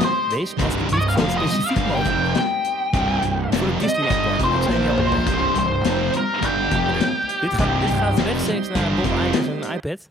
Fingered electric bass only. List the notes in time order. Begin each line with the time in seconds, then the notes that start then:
0.60 C1
0.90 C1
1.19 F1
1.48 muted fingered electric bass stroke
1.76 G1
2.06 F1
2.93 C1
3.22 C1
3.52 F1
3.81 muted fingered electric bass stroke
4.10 G1
4.40 F1
4.69 A#1
5.27 C1
5.56 C1
5.84 F1
6.14 muted fingered electric bass stroke
6.43 G1
6.72 F1
7.59 C1
7.89 C1
8.17 F1
8.47 muted fingered electric bass stroke
8.75 G1
9.05 F1